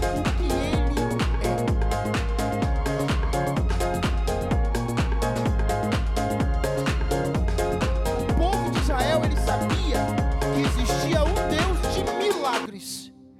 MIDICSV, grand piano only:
0, 0, Header, 1, 2, 480
1, 0, Start_track
1, 0, Key_signature, -4, "major"
1, 0, Tempo, 472441
1, 1703, Time_signature, 4, 2, 24, 8
1, 12860, End_track
2, 0, Start_track
2, 0, Title_t, "Grand piano"
2, 0, Program_c, 0, 0
2, 21, Note_on_c, 0, 53, 97
2, 21, Note_on_c, 0, 68, 89
2, 21, Note_on_c, 0, 75, 88
2, 21, Note_on_c, 0, 77, 109
2, 22, Note_on_c, 0, 72, 89
2, 147, Note_off_c, 0, 53, 0
2, 147, Note_off_c, 0, 68, 0
2, 147, Note_off_c, 0, 72, 0
2, 147, Note_off_c, 0, 75, 0
2, 147, Note_off_c, 0, 77, 0
2, 502, Note_on_c, 0, 58, 86
2, 502, Note_on_c, 0, 68, 80
2, 502, Note_on_c, 0, 72, 80
2, 502, Note_on_c, 0, 75, 79
2, 502, Note_on_c, 0, 79, 95
2, 718, Note_off_c, 0, 58, 0
2, 718, Note_off_c, 0, 68, 0
2, 718, Note_off_c, 0, 72, 0
2, 718, Note_off_c, 0, 75, 0
2, 718, Note_off_c, 0, 79, 0
2, 743, Note_on_c, 0, 58, 91
2, 743, Note_on_c, 0, 68, 82
2, 743, Note_on_c, 0, 70, 80
2, 743, Note_on_c, 0, 73, 85
2, 743, Note_on_c, 0, 77, 97
2, 867, Note_off_c, 0, 58, 0
2, 867, Note_off_c, 0, 77, 0
2, 868, Note_off_c, 0, 68, 0
2, 868, Note_off_c, 0, 70, 0
2, 868, Note_off_c, 0, 73, 0
2, 982, Note_on_c, 0, 68, 75
2, 982, Note_on_c, 0, 73, 77
2, 983, Note_on_c, 0, 58, 84
2, 983, Note_on_c, 0, 70, 75
2, 983, Note_on_c, 0, 80, 89
2, 1107, Note_off_c, 0, 68, 0
2, 1107, Note_off_c, 0, 70, 0
2, 1107, Note_off_c, 0, 73, 0
2, 1108, Note_off_c, 0, 58, 0
2, 1108, Note_off_c, 0, 80, 0
2, 1463, Note_on_c, 0, 56, 82
2, 1463, Note_on_c, 0, 68, 75
2, 1463, Note_on_c, 0, 72, 73
2, 1463, Note_on_c, 0, 75, 74
2, 1463, Note_on_c, 0, 77, 90
2, 1919, Note_off_c, 0, 56, 0
2, 1919, Note_off_c, 0, 68, 0
2, 1919, Note_off_c, 0, 72, 0
2, 1919, Note_off_c, 0, 75, 0
2, 1919, Note_off_c, 0, 77, 0
2, 1942, Note_on_c, 0, 56, 99
2, 1942, Note_on_c, 0, 68, 89
2, 1942, Note_on_c, 0, 72, 92
2, 1942, Note_on_c, 0, 77, 108
2, 1943, Note_on_c, 0, 75, 91
2, 2125, Note_off_c, 0, 56, 0
2, 2126, Note_off_c, 0, 68, 0
2, 2126, Note_off_c, 0, 72, 0
2, 2126, Note_off_c, 0, 75, 0
2, 2126, Note_off_c, 0, 77, 0
2, 2421, Note_on_c, 0, 61, 103
2, 2422, Note_on_c, 0, 68, 93
2, 2422, Note_on_c, 0, 72, 90
2, 2422, Note_on_c, 0, 75, 93
2, 2422, Note_on_c, 0, 77, 109
2, 2638, Note_off_c, 0, 61, 0
2, 2638, Note_off_c, 0, 68, 0
2, 2638, Note_off_c, 0, 72, 0
2, 2638, Note_off_c, 0, 75, 0
2, 2638, Note_off_c, 0, 77, 0
2, 2662, Note_on_c, 0, 72, 73
2, 2662, Note_on_c, 0, 73, 74
2, 2663, Note_on_c, 0, 61, 80
2, 2663, Note_on_c, 0, 68, 75
2, 2663, Note_on_c, 0, 77, 90
2, 2787, Note_off_c, 0, 61, 0
2, 2787, Note_off_c, 0, 68, 0
2, 2787, Note_off_c, 0, 72, 0
2, 2787, Note_off_c, 0, 73, 0
2, 2787, Note_off_c, 0, 77, 0
2, 2903, Note_on_c, 0, 61, 78
2, 2903, Note_on_c, 0, 68, 70
2, 2903, Note_on_c, 0, 72, 72
2, 2903, Note_on_c, 0, 73, 72
2, 2903, Note_on_c, 0, 75, 88
2, 3027, Note_off_c, 0, 61, 0
2, 3027, Note_off_c, 0, 68, 0
2, 3027, Note_off_c, 0, 72, 0
2, 3028, Note_off_c, 0, 73, 0
2, 3028, Note_off_c, 0, 75, 0
2, 3383, Note_on_c, 0, 53, 90
2, 3383, Note_on_c, 0, 68, 84
2, 3383, Note_on_c, 0, 72, 83
2, 3383, Note_on_c, 0, 73, 84
2, 3383, Note_on_c, 0, 77, 100
2, 3507, Note_off_c, 0, 53, 0
2, 3507, Note_off_c, 0, 68, 0
2, 3507, Note_off_c, 0, 72, 0
2, 3507, Note_off_c, 0, 77, 0
2, 3508, Note_off_c, 0, 73, 0
2, 3863, Note_on_c, 0, 53, 101
2, 3863, Note_on_c, 0, 68, 90
2, 3863, Note_on_c, 0, 72, 89
2, 3864, Note_on_c, 0, 75, 88
2, 3864, Note_on_c, 0, 77, 109
2, 3988, Note_off_c, 0, 53, 0
2, 3988, Note_off_c, 0, 68, 0
2, 3988, Note_off_c, 0, 72, 0
2, 3988, Note_off_c, 0, 75, 0
2, 3988, Note_off_c, 0, 77, 0
2, 4341, Note_on_c, 0, 79, 93
2, 4342, Note_on_c, 0, 58, 87
2, 4342, Note_on_c, 0, 68, 78
2, 4342, Note_on_c, 0, 72, 77
2, 4342, Note_on_c, 0, 75, 80
2, 4558, Note_off_c, 0, 58, 0
2, 4558, Note_off_c, 0, 68, 0
2, 4558, Note_off_c, 0, 72, 0
2, 4558, Note_off_c, 0, 75, 0
2, 4558, Note_off_c, 0, 79, 0
2, 4582, Note_on_c, 0, 58, 91
2, 4582, Note_on_c, 0, 68, 82
2, 4582, Note_on_c, 0, 70, 80
2, 4582, Note_on_c, 0, 73, 81
2, 4582, Note_on_c, 0, 77, 97
2, 4707, Note_off_c, 0, 58, 0
2, 4707, Note_off_c, 0, 68, 0
2, 4707, Note_off_c, 0, 70, 0
2, 4707, Note_off_c, 0, 73, 0
2, 4707, Note_off_c, 0, 77, 0
2, 5302, Note_on_c, 0, 56, 89
2, 5302, Note_on_c, 0, 72, 81
2, 5302, Note_on_c, 0, 75, 83
2, 5302, Note_on_c, 0, 80, 98
2, 5303, Note_on_c, 0, 68, 82
2, 5758, Note_off_c, 0, 56, 0
2, 5758, Note_off_c, 0, 68, 0
2, 5758, Note_off_c, 0, 72, 0
2, 5758, Note_off_c, 0, 75, 0
2, 5758, Note_off_c, 0, 80, 0
2, 5782, Note_on_c, 0, 56, 94
2, 5782, Note_on_c, 0, 68, 88
2, 5782, Note_on_c, 0, 72, 88
2, 5782, Note_on_c, 0, 75, 88
2, 5782, Note_on_c, 0, 77, 106
2, 5965, Note_off_c, 0, 56, 0
2, 5965, Note_off_c, 0, 68, 0
2, 5965, Note_off_c, 0, 72, 0
2, 5965, Note_off_c, 0, 75, 0
2, 5965, Note_off_c, 0, 77, 0
2, 6262, Note_on_c, 0, 61, 96
2, 6262, Note_on_c, 0, 75, 90
2, 6262, Note_on_c, 0, 77, 108
2, 6263, Note_on_c, 0, 68, 91
2, 6263, Note_on_c, 0, 72, 88
2, 6478, Note_off_c, 0, 61, 0
2, 6478, Note_off_c, 0, 75, 0
2, 6478, Note_off_c, 0, 77, 0
2, 6479, Note_off_c, 0, 68, 0
2, 6479, Note_off_c, 0, 72, 0
2, 6503, Note_on_c, 0, 61, 80
2, 6503, Note_on_c, 0, 68, 74
2, 6503, Note_on_c, 0, 72, 73
2, 6503, Note_on_c, 0, 73, 75
2, 6503, Note_on_c, 0, 77, 88
2, 6627, Note_off_c, 0, 61, 0
2, 6627, Note_off_c, 0, 68, 0
2, 6627, Note_off_c, 0, 73, 0
2, 6627, Note_off_c, 0, 77, 0
2, 6628, Note_off_c, 0, 72, 0
2, 6742, Note_on_c, 0, 61, 76
2, 6742, Note_on_c, 0, 68, 72
2, 6742, Note_on_c, 0, 72, 70
2, 6742, Note_on_c, 0, 73, 71
2, 6742, Note_on_c, 0, 75, 87
2, 6867, Note_off_c, 0, 61, 0
2, 6867, Note_off_c, 0, 68, 0
2, 6867, Note_off_c, 0, 72, 0
2, 6867, Note_off_c, 0, 73, 0
2, 6867, Note_off_c, 0, 75, 0
2, 7222, Note_on_c, 0, 53, 90
2, 7222, Note_on_c, 0, 68, 82
2, 7222, Note_on_c, 0, 72, 85
2, 7222, Note_on_c, 0, 73, 83
2, 7223, Note_on_c, 0, 77, 100
2, 7347, Note_off_c, 0, 53, 0
2, 7347, Note_off_c, 0, 68, 0
2, 7347, Note_off_c, 0, 72, 0
2, 7347, Note_off_c, 0, 73, 0
2, 7347, Note_off_c, 0, 77, 0
2, 7703, Note_on_c, 0, 53, 97
2, 7703, Note_on_c, 0, 68, 91
2, 7703, Note_on_c, 0, 72, 91
2, 7703, Note_on_c, 0, 75, 89
2, 7703, Note_on_c, 0, 77, 107
2, 7827, Note_off_c, 0, 53, 0
2, 7827, Note_off_c, 0, 77, 0
2, 7828, Note_off_c, 0, 68, 0
2, 7828, Note_off_c, 0, 72, 0
2, 7828, Note_off_c, 0, 75, 0
2, 8183, Note_on_c, 0, 72, 79
2, 8184, Note_on_c, 0, 58, 88
2, 8184, Note_on_c, 0, 68, 77
2, 8184, Note_on_c, 0, 75, 81
2, 8184, Note_on_c, 0, 79, 95
2, 8399, Note_off_c, 0, 58, 0
2, 8399, Note_off_c, 0, 68, 0
2, 8399, Note_off_c, 0, 72, 0
2, 8399, Note_off_c, 0, 75, 0
2, 8399, Note_off_c, 0, 79, 0
2, 8423, Note_on_c, 0, 58, 88
2, 8423, Note_on_c, 0, 68, 84
2, 8423, Note_on_c, 0, 70, 83
2, 8423, Note_on_c, 0, 73, 83
2, 8423, Note_on_c, 0, 77, 100
2, 8547, Note_off_c, 0, 68, 0
2, 8547, Note_off_c, 0, 70, 0
2, 8547, Note_off_c, 0, 77, 0
2, 8548, Note_off_c, 0, 58, 0
2, 8548, Note_off_c, 0, 73, 0
2, 8662, Note_on_c, 0, 70, 76
2, 8662, Note_on_c, 0, 73, 79
2, 8663, Note_on_c, 0, 58, 84
2, 8663, Note_on_c, 0, 68, 76
2, 8663, Note_on_c, 0, 80, 91
2, 8787, Note_off_c, 0, 58, 0
2, 8787, Note_off_c, 0, 68, 0
2, 8787, Note_off_c, 0, 70, 0
2, 8787, Note_off_c, 0, 73, 0
2, 8787, Note_off_c, 0, 80, 0
2, 9141, Note_on_c, 0, 75, 74
2, 9141, Note_on_c, 0, 77, 89
2, 9142, Note_on_c, 0, 56, 81
2, 9142, Note_on_c, 0, 68, 74
2, 9142, Note_on_c, 0, 72, 74
2, 9598, Note_off_c, 0, 56, 0
2, 9598, Note_off_c, 0, 68, 0
2, 9598, Note_off_c, 0, 72, 0
2, 9598, Note_off_c, 0, 75, 0
2, 9598, Note_off_c, 0, 77, 0
2, 9622, Note_on_c, 0, 56, 98
2, 9622, Note_on_c, 0, 72, 90
2, 9622, Note_on_c, 0, 75, 93
2, 9622, Note_on_c, 0, 77, 109
2, 9623, Note_on_c, 0, 68, 91
2, 9805, Note_off_c, 0, 56, 0
2, 9806, Note_off_c, 0, 68, 0
2, 9806, Note_off_c, 0, 72, 0
2, 9806, Note_off_c, 0, 75, 0
2, 9806, Note_off_c, 0, 77, 0
2, 10103, Note_on_c, 0, 61, 100
2, 10103, Note_on_c, 0, 68, 91
2, 10103, Note_on_c, 0, 72, 92
2, 10103, Note_on_c, 0, 75, 94
2, 10103, Note_on_c, 0, 77, 112
2, 10318, Note_off_c, 0, 61, 0
2, 10319, Note_off_c, 0, 68, 0
2, 10319, Note_off_c, 0, 72, 0
2, 10319, Note_off_c, 0, 75, 0
2, 10319, Note_off_c, 0, 77, 0
2, 10342, Note_on_c, 0, 61, 80
2, 10342, Note_on_c, 0, 73, 76
2, 10342, Note_on_c, 0, 77, 89
2, 10343, Note_on_c, 0, 68, 76
2, 10343, Note_on_c, 0, 72, 75
2, 10467, Note_off_c, 0, 61, 0
2, 10467, Note_off_c, 0, 68, 0
2, 10467, Note_off_c, 0, 73, 0
2, 10467, Note_off_c, 0, 77, 0
2, 10468, Note_off_c, 0, 72, 0
2, 10583, Note_on_c, 0, 61, 78
2, 10583, Note_on_c, 0, 68, 72
2, 10583, Note_on_c, 0, 72, 72
2, 10583, Note_on_c, 0, 73, 73
2, 10583, Note_on_c, 0, 75, 87
2, 10708, Note_off_c, 0, 61, 0
2, 10708, Note_off_c, 0, 68, 0
2, 10708, Note_off_c, 0, 72, 0
2, 10708, Note_off_c, 0, 73, 0
2, 10708, Note_off_c, 0, 75, 0
2, 11063, Note_on_c, 0, 73, 81
2, 11064, Note_on_c, 0, 53, 89
2, 11064, Note_on_c, 0, 68, 83
2, 11064, Note_on_c, 0, 72, 83
2, 11064, Note_on_c, 0, 77, 101
2, 11188, Note_off_c, 0, 53, 0
2, 11188, Note_off_c, 0, 68, 0
2, 11188, Note_off_c, 0, 72, 0
2, 11188, Note_off_c, 0, 73, 0
2, 11188, Note_off_c, 0, 77, 0
2, 11543, Note_on_c, 0, 53, 98
2, 11543, Note_on_c, 0, 68, 88
2, 11543, Note_on_c, 0, 72, 90
2, 11543, Note_on_c, 0, 75, 88
2, 11543, Note_on_c, 0, 77, 105
2, 11668, Note_off_c, 0, 53, 0
2, 11668, Note_off_c, 0, 68, 0
2, 11668, Note_off_c, 0, 72, 0
2, 11668, Note_off_c, 0, 75, 0
2, 11668, Note_off_c, 0, 77, 0
2, 12023, Note_on_c, 0, 58, 86
2, 12023, Note_on_c, 0, 68, 76
2, 12023, Note_on_c, 0, 72, 78
2, 12023, Note_on_c, 0, 75, 79
2, 12023, Note_on_c, 0, 79, 97
2, 12239, Note_off_c, 0, 58, 0
2, 12239, Note_off_c, 0, 68, 0
2, 12239, Note_off_c, 0, 72, 0
2, 12239, Note_off_c, 0, 75, 0
2, 12239, Note_off_c, 0, 79, 0
2, 12263, Note_on_c, 0, 58, 88
2, 12263, Note_on_c, 0, 68, 84
2, 12263, Note_on_c, 0, 70, 84
2, 12263, Note_on_c, 0, 73, 82
2, 12263, Note_on_c, 0, 77, 100
2, 12387, Note_off_c, 0, 77, 0
2, 12388, Note_off_c, 0, 58, 0
2, 12388, Note_off_c, 0, 68, 0
2, 12388, Note_off_c, 0, 70, 0
2, 12388, Note_off_c, 0, 73, 0
2, 12860, End_track
0, 0, End_of_file